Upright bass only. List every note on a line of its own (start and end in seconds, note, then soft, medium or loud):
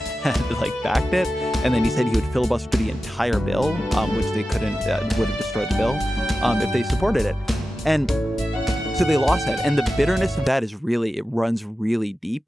0.06 0.30 D2 medium
0.35 0.60 D2 medium
0.65 0.90 C#2 medium
0.95 1.20 D2 medium
1.25 1.49 D2 medium
1.55 1.79 D2 medium
1.84 2.09 D3 medium
2.14 2.39 D2 medium
2.44 2.68 D2 medium
2.73 2.98 D2 medium
3.03 3.27 F#1 medium
3.33 3.57 G1 medium
3.62 3.87 G1 medium
3.92 4.17 G1 medium
4.21 4.46 G2 medium
4.52 4.76 G1 medium
4.81 5.06 G1 medium
5.11 5.36 G1 medium
5.41 5.65 F#1 medium
5.71 5.95 G1 medium
6.00 6.25 G1 medium
6.30 6.61 G1 medium
6.60 6.84 G2 medium
6.90 7.14 G1 medium
7.19 7.44 G1 medium
7.49 7.74 G1 medium
7.79 8.03 G#1 medium
8.09 8.33 A1 medium
8.38 8.63 A1 medium
8.68 8.93 A1 medium
8.98 9.22 A2 medium
9.28 9.52 A1 medium
9.57 9.82 A1 medium
9.87 10.11 A1 medium
10.17 10.42 G#1 medium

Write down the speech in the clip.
had like backed it, and then he said he would filibuster the entire bill, um, which they couldn't uh, would have destroyed the bill um, if they supported it. And so they lost that. And the bitterness of that is really, it runs really deep.